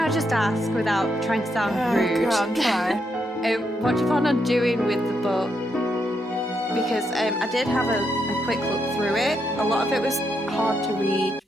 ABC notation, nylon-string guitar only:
X:1
M:4/4
L:1/8
Q:1/4=63
K:E
V:1 name="Nylon-string guitar"
[A,,E,A,=CEA]4 [A,CEA]3 [A,CEA] | [B,,F,B,DF]4 [F,B,DF]3 [B,DF] | [E,B,C]4 [E,B,CG]3 [B,CG] |]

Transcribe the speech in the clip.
I just ask without trying to sound Oh, rude? go on, try. Um, what do you plan on doing with the book? Because um, I did have a, a quick look through it. A lot of it was hard to read,